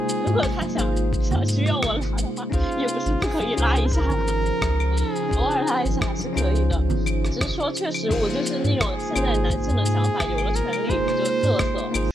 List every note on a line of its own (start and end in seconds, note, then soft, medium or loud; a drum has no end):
0.00 2.48 C3 medium
0.00 2.48 G#3 medium
0.00 0.73 A#3 medium
0.00 2.48 A#3 medium
0.00 0.73 D#4 medium
0.00 0.74 F4 medium
0.00 2.48 F4 medium
0.00 0.75 G#4 loud
0.00 0.79 G#4 medium
0.00 0.80 C5 medium
0.09 shaker medium
0.26 0.37 G#2 medium
0.26 shaker soft
0.43 kick loud
0.43 cross-stick medium
0.43 shaker soft
0.61 high conga medium
0.61 shaker soft
0.75 1.33 G#1 medium
0.75 2.47 A#3 medium
0.75 2.48 D#4 medium
0.75 2.48 F4 medium
0.75 high conga medium
0.75 shaker medium
0.79 2.49 G#4 medium
0.79 2.50 C5 medium
0.97 shaker soft
1.13 kick medium
1.13 shaker soft
1.31 1.72 G#2 medium
1.31 low conga medium
1.31 shaker soft
1.48 shaker medium
1.66 cross-stick soft
1.66 shaker soft
1.82 2.24 G#1 medium
1.82 kick loud
1.82 cross-stick medium
1.82 shaker soft
2.01 shaker soft
2.18 shaker medium
2.37 shaker soft
2.50 2.64 C#2 loud
2.50 8.06 C#3 medium
2.50 8.06 F3 medium
2.50 3.52 C#4 medium
2.50 3.52 D#4 medium
2.50 8.06 D#4 medium
2.50 3.53 F4 medium
2.50 3.25 F4 loud
2.50 8.06 C5 medium
2.50 kick medium
2.50 shaker soft
2.54 3.54 G#4 medium
2.54 3.54 C5 medium
2.71 shaker soft
2.88 shaker medium
3.06 3.16 G#1 loud
3.06 shaker soft
3.22 3.87 G#4 loud
3.22 kick medium
3.22 cross-stick medium
3.22 shaker soft
3.40 high conga medium
3.40 shaker soft
3.54 4.11 C#2 medium
3.54 5.26 C#4 medium
3.54 5.27 D#4 medium
3.54 5.28 F4 medium
3.54 5.28 G#4 medium
3.54 shaker medium
3.60 5.29 C5 medium
3.76 shaker soft
3.86 3.95 C5 medium
3.92 4.97 A#4 loud
3.92 kick medium
3.92 shaker soft
4.10 4.51 G#1 medium
4.10 low conga medium
4.10 shaker soft
4.28 shaker medium
4.46 shaker soft
4.61 5.03 C#2 loud
4.61 kick loud
4.61 cross-stick loud
4.61 shaker soft
4.80 claves medium
4.80 shaker soft
4.98 6.34 G#4 loud
4.98 shaker medium
5.16 shaker soft
5.29 5.43 C#2 loud
5.29 6.31 C#4 medium
5.29 6.31 D#4 medium
5.29 6.32 F4 medium
5.29 kick medium
5.33 6.33 G#4 medium
5.33 6.33 C5 medium
5.33 shaker soft
5.51 shaker soft
5.68 shaker medium
5.85 5.95 G#1 loud
5.85 shaker soft
6.01 kick medium
6.01 cross-stick medium
6.01 shaker soft
6.19 high conga medium
6.19 shaker soft
6.33 6.91 C#2 medium
6.33 8.05 C#4 medium
6.33 8.06 D#4 medium
6.33 8.06 F4 medium
6.33 high conga medium
6.37 8.07 G#4 medium
6.37 8.08 C5 medium
6.37 claves medium
6.37 shaker medium
6.55 shaker soft
6.71 kick medium
6.71 shaker soft
6.89 7.30 G#1 medium
6.89 low conga medium
6.89 shaker soft
7.06 claves medium
7.06 shaker medium
7.25 cross-stick soft
7.25 shaker soft
7.41 7.52 G#1 loud
7.41 kick loud
7.41 cross-stick loud
7.41 shaker soft
7.60 shaker soft
7.77 shaker medium
7.94 claves medium
7.94 shaker soft
8.08 8.22 G#1 loud
8.08 12.11 C3 medium
8.08 12.11 G#3 medium
8.08 9.10 A#3 medium
8.08 12.11 A#3 medium
8.08 9.11 D#4 medium
8.08 9.11 F4 medium
8.08 10.87 F4 medium
8.08 kick loud
8.08 crash loud
8.08 shaker soft
8.12 9.12 G#4 medium
8.12 9.13 C5 medium
8.29 shaker soft
8.46 shaker medium
8.64 8.74 G#2 medium
8.64 shaker soft
8.80 9.47 G#4 medium
8.80 kick loud
8.80 cross-stick loud
8.80 shaker soft
9.00 shaker soft
9.13 9.70 G#1 medium
9.13 10.84 A#3 medium
9.13 10.85 D#4 medium
9.13 10.86 F4 medium
9.13 claves medium
9.13 shaker medium
9.17 10.86 G#4 medium
9.17 10.87 C5 medium
9.34 shaker soft
9.50 10.57 G#4 loud
9.50 kick loud
9.50 shaker soft
9.68 10.09 G#2 medium
9.68 shaker soft
9.86 shaker medium
10.04 shaker soft
10.20 10.62 G#1 loud
10.20 kick loud
10.20 cross-stick loud
10.20 shaker soft
10.38 claves medium
10.38 shaker soft
10.55 10.91 A#4 loud
10.55 shaker medium
10.73 claves medium
10.73 shaker soft
10.87 11.01 G#1 loud
10.87 11.89 A#3 medium
10.87 11.90 D#4 medium
10.87 11.90 F4 medium
10.87 12.11 C5 loud
10.87 12.11 G5 medium
10.87 kick loud
10.87 shaker soft
10.91 11.91 G#4 medium
10.91 11.92 C5 medium
11.08 cross-stick soft
11.08 shaker soft
11.25 shaker medium
11.43 11.53 G#2 medium
11.43 shaker soft
11.59 kick loud
11.59 cross-stick loud
11.59 shaker soft
11.78 shaker soft
11.92 12.11 G#1 medium
11.92 12.11 A#3 medium
11.92 12.11 D#4 medium
11.92 12.11 F4 medium
11.92 claves medium
11.92 shaker medium
11.96 12.11 G#4 medium
11.96 12.11 C5 medium